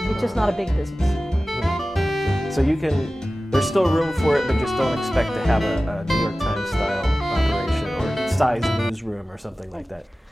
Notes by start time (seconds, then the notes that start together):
Already playing: A4
0.03 G1 G3
0.20 muted upright bass stroke
0.35 A1 G3 B3 F4
0.51 B3 F4, muted upright bass stroke
0.67 B1 D3
0.82 muted upright bass stroke
0.99 C2 G3 B3 F4
1.14 B3 F4, muted upright bass stroke
1.32 D2 G3
1.47 A4, muted upright bass stroke
1.62 E2 G3 B3 F4
1.79 B3 F4 D5, muted upright bass stroke
1.95 F2 D3 G4
2.10 muted upright bass stroke
2.26 G2 G3 B3 F4
2.42 B3 F4, muted upright bass stroke
2.58 D2 D3
2.75 muted upright bass stroke
2.89 F#2 D3 A3 C4 F#4
3.05 C4 F#4, muted upright bass stroke
3.22 A2
3.38 muted upright bass stroke
3.52 G2 D3 A3 C4 F#4 D5
3.69 C4 F#4, muted upright bass stroke
3.85 F#2 D3 D5
4.01 B4, muted upright bass stroke
4.17 E2 D3 A3 C4 F#4 A4
4.33 C4 F#4 B4, muted upright bass stroke
4.49 D2 A2 A4
4.64 F#4, muted upright bass stroke
4.80 C2 D3 A3 C4 E4 F#4
4.96 C4 F#4, muted upright bass stroke
5.12 A1 A2 E4
5.28 B3, muted upright bass stroke
5.44 B1 E3 G3 A3 C#4 E4
5.60 A3 C#4 E4, muted upright bass stroke
5.75 A1 E2
5.92 muted upright bass stroke
6.07 F#1 E3 G3 C#4 E4 C5
6.23 C#4 E4, muted upright bass stroke
6.40 G1 G3 D5
6.56 B4, muted upright bass stroke
6.72 A1 G3 B3 F4 A4
6.87 B3 F4 B4, muted upright bass stroke
7.03 B1 D3 A4
7.19 F4, muted upright bass stroke
7.35 C2 G3 B3 E4 F4
7.51 B3 F4, muted upright bass stroke
7.67 D2 D3 E4
7.83 B3, muted upright bass stroke
7.99 A2 D3 A3 C4 F#4
8.15 A3 C4 F#4, muted upright bass stroke
8.31 F#2 C3
8.47 muted upright bass stroke
8.62 G2 A#2 E4
8.78 D4, muted upright bass stroke